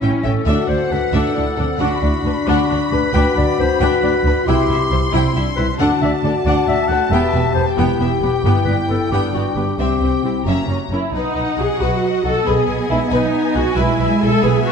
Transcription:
Already playing: G3 C#4 E4
0.01 A1 C#4 E5 G5
0.24 A1 C#4 A4 E5 G5
0.46 D2 D4 F#4 A4 E5 F#5
0.68 D2 D4 C5 D5
0.90 D2 D4 A4 B4
1.12 D2 D4 A4 E5
1.34 D2 D4 E4 D5
1.57 D2 C4 D4 A4
1.78 D2 D4 F#4 F#5 B5
2.01 D2 D4 E4 D5
2.22 D2 D4 B4
2.47 D2 D4 F#4 F#5
2.70 D2 D4 D5
2.92 D2 D4 B4
3.13 D2 D4 F#4 B4 G5
3.36 D2 D4 D5
3.58 D2 D4 B4 C5
3.80 D2 D4 B4 G5
4.02 D2 D4 D5
4.24 D2 D4 B4
4.45 C2 E4 G4 G5 C6
4.68 C2 E4 E5
4.90 C2 E4 C5
5.12 C2 C4 E4 G5
5.35 C2 D4 E4 E5
5.56 C2 E4 B4 C5
5.79 D2 D4 F#4 A4 F#5 A5
6.01 D2 D4 D5 E5
6.23 D2 D4 A4 D5
6.45 D2 D4 D5 F#5
6.67 D2 D4 D5 E5
6.88 D2 D4 A4 F#5
7.11 E1 E2 B3 G4 E5 G5
7.34 E1 E2 B3 E5
7.54 E1 E2 B3 B4 C5
7.76 E1 E2 B3 E4 G5
8.00 E1 E2 B3 E5
8.21 E1 E2 B3 G4 B4
8.43 G1 G2 B3 E4 G4 G5
8.64 G1 G2 B3 B4 D5
8.88 G1 G2 B3 A4 B4
9.12 G1 G2 B3 D4 G4 G5
9.33 G1 G2 B3 F#4 D5
9.55 G1 G2 B3 G4 B4
9.77 C2 C3 C4 G4 E5 G5
10.00 C2 C3 C4 C5
10.22 C2 C3 C4 E4 G4
10.46 F#1 F#2 A#3 C#4 F#4 E5 A#5
10.68 F#1 F#2 C#4 C#5
10.90 F#1 F#2 C#4 E4 A#4
11.13 B1 D#4 B4 D#5 F#5
11.36 B1 B4
11.58 B1 F#3 D#4 F#4 G#4
11.79 B1 F#3 F#4 B4
12.24 B1 F#3 D#4 F#4 A4
12.46 B1 B3 G#4 B4 G#5
12.67 B1 B4
12.88 B1 G#3 D#4 E4 G#4
13.11 B1 D#4 B4
13.55 B1 G#3 D#4 F#4 G#4
13.76 B1 G#3 E4 B4 E5
13.98 B1 B4
14.21 B1 G#3 E4 G#4 A4
14.42 B1 G#4 B4
14.46 B3
14.65 F#4

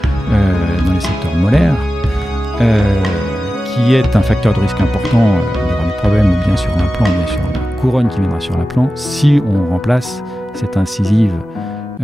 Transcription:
0.03 C#2 C#3 E3 G#3 C#4 D#4 G#4 C#5 G#5 D#6, kick, floor tom
0.53 G#3 C#4 D#4 G#4
0.78 G#3 C#4 D#4 G#4, floor tom
1.03 C#3 E3 G#3 C#4 D#4 E4 G#4, cross-stick
1.53 C#2 G#3 C#4 D#4 G#4, floor tom
2.04 C#2 F#5, kick, floor tom
2.29 G#3 C#4 D#4 G#4
2.53 G#3 C#4 D#4 E4 G#4
2.79 G#3 C#4 D#4 G#4 B4, floor tom
3.03 C#3 E3 G#3 C#4 D#4 G#4, cross-stick
3.54 G#3 C#4 D#4 G#4 C#5
4.03 B1 B2 D#3 F#3 B3 D#4 B4 D#5, kick, floor tom
4.53 F#3 B3 D#4 B4
4.79 F#3 B3 D#4 B4, floor tom
5.03 B2 D#3 F#3 B3 D#4 B4, cross-stick
5.53 F#3 B3 D#4 F#4 B4 D#5, floor tom
6.04 B1 C#6, floor tom
6.29 F#3 B3 D#4 B4
6.54 F#3 B3 D#4 B4, kick
6.79 F#3 B3 D#4 B4, floor tom
7.04 B2 D#3 F#3 B3 D#4 B4, cross-stick
7.30 floor tom
7.53 F#3 B3 D#4 F#4 B4, floor tom
8.05 E2 G#4
8.55 B2
8.83 A4
9.05 E3
9.55 B3 B4
10.05 F#3 B4
10.55 B3
11.05 E3
11.55 G#2

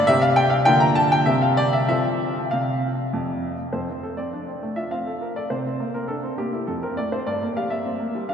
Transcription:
0.07 C3 G3 C4 G4 E5
0.22 F5
0.36 G5
0.50 F5
0.65 D3 F3 A#3 A#4 G5
0.80 A#5
0.95 A5
1.12 G5
1.26 C3 G3 C4 G4 E5
1.42 F5
1.57 D5
1.73 E5
1.89 F3 C4 A4 E5
2.51 C3 F5
3.13 F2
3.73 F2 C5
3.89 C4
4.03 A4
4.17 C4 D5
4.33 D4
4.47 C4
4.62 A3
4.76 F4 E5
4.91 C4 F5
5.07 A4
5.21 A#4
5.36 A4 D5
5.50 C3 C5
5.66 C4
5.80 A#3
5.94 C4 A#4
6.08 D4 A4
6.23 C4
6.38 A#3 G4
6.53 E4
6.67 F2 A4
6.83 C4 A#4
6.97 A3 D5
7.12 C4 C5
7.27 G2 D5
7.42 A#3
7.57 G4 F5
7.70 A#3 E5
7.85 C4
8.00 A#3
8.15 G3
8.29 D4 F5

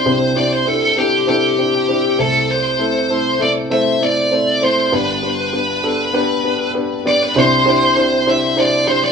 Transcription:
Already playing: C4 D4 E4 G4 C5
0.05 C2 C3 C4 D4 E4 G4
0.35 C4 D4 E4 G4 D5
0.52 C5
0.65 C4 D4 E4 G4 A4
0.97 C4 D4 E4 G4 A4
1.27 C4 D4 E4 G4 A4
1.58 C4 D4 E4 G4
1.88 C4 D4 E4 G4
2.18 C2 C3 A3 C4 E4 A4
2.51 C5
2.79 A3 C4 E4 A4
3.09 A3 C4 E4 A4
3.39 A3 C4 E4 A4 D5
3.70 A3 C4 E4 C5 E5
4.00 A3 C4 E4 A4 D5
4.31 A3 C4 E4 C5
4.61 A3 C4 E4 C5
4.91 G1 G2 B3 D4 G4 B4
5.22 B3 D4 G4 B4
5.53 B3 D4 G4 B4
5.83 B3 D4 G4 A4
6.14 B3 D4 G4 B4
6.44 B3 D4 G4 B4
6.74 B3 D4 G4 B4
7.05 B3 D4 G4 D5
7.23 B4
7.35 C2 C3 D4 E4 G4 C5
7.65 D4 E4 G4 C5
7.96 D4 E4 G4 C5
8.26 D4 E4 G4 C5 E5
8.56 D4 E4 G4 C5 D5
8.86 D4 E4 G4 C5
9.04 D5

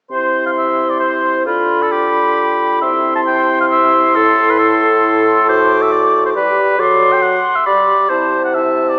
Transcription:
0.10 C3 E4 C5 C6
0.46 F5
0.58 E5
0.90 D5
1.00 C5
1.46 D3 F4 B5
1.82 A4
1.91 G4
2.81 C3 E4 E5 C6
3.16 A5
3.26 G5
3.60 F5
3.71 E5
4.15 A2 A4
4.50 B4
4.59 A4
5.48 F#4 C5 D6
5.82 E5
5.93 D5
6.26 C5
6.35 G3 G4 B4
6.78 F#3 A4 D5 C6
7.13 G5
7.22 F#5
7.56 E5
7.66 G3 G4 D5 B5
8.09 C3 E4 C5 A5
8.44 F#5
8.55 E4 E5 A5
8.89 D5

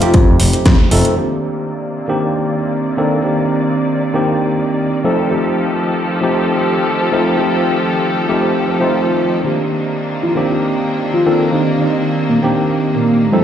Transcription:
Already playing: F4
0.00 F3 A3 C4 D#4 G4, closed hi-hat
0.14 F2, kick, closed hi-hat
0.40 F1, open hi-hat
0.53 muted picked electric bass stroke, closed hi-hat
0.66 F2, kick, snare, closed hi-hat
0.91 F1 F3 A3 C4 D#4 A4, open hi-hat
1.05 closed hi-hat
1.16 C3 D#3 A#3 C4 D4 G4 D5, closed hi-hat
1.57 closed hi-hat
1.69 closed hi-hat
2.08 D#3 A#3 C4 D4 G4, closed hi-hat
2.21 closed hi-hat
2.60 closed hi-hat
2.73 closed hi-hat
2.97 D#3 A#3 C4 D4 A4
3.12 closed hi-hat
3.23 D#3 A#3 C4 D4 G4, closed hi-hat
3.63 closed hi-hat
3.75 closed hi-hat
4.14 D#3 A#3 C4 D4 G4, closed hi-hat
4.27 closed hi-hat
4.67 closed hi-hat
4.79 closed hi-hat
5.04 F3 A3 C4 D#4 G4 A4
5.18 closed hi-hat
5.29 F3 A3 C4 D#4 G4, closed hi-hat
5.70 closed hi-hat
5.82 closed hi-hat
6.21 F3 A3 C4 D#4 G4, closed hi-hat
6.34 closed hi-hat
6.74 closed hi-hat
6.86 closed hi-hat
7.12 F3 A3 C4 D#4 A4
7.25 closed hi-hat
7.37 F3 A3 C4 D#4 G4, closed hi-hat
7.77 closed hi-hat
7.90 closed hi-hat
8.29 F3 A3 C4 D#4 G4, closed hi-hat
8.41 closed hi-hat
8.80 F3 A3 C4 D#4 F4, closed hi-hat
8.93 closed hi-hat
9.32 closed hi-hat
9.44 C3 D#3 A#3 C4 D4 G4, closed hi-hat
9.84 closed hi-hat
9.96 closed hi-hat
10.23 F4
10.35 D#3 A#3 C4 D4 G4, closed hi-hat
10.48 closed hi-hat
10.88 closed hi-hat
11.00 closed hi-hat
11.14 F4
11.26 D#3 A#3 C4 D4 A4
11.40 closed hi-hat
11.51 D#3 A#3 C4 D4 D#4 G4, closed hi-hat
11.78 D#4
11.91 closed hi-hat
12.03 closed hi-hat
12.29 A#3
12.42 D#3 A#3 C4 D4 G4, closed hi-hat
12.55 closed hi-hat
12.95 A#3, closed hi-hat
13.07 closed hi-hat
13.32 F3 A3 C4 D#4 G4 A4

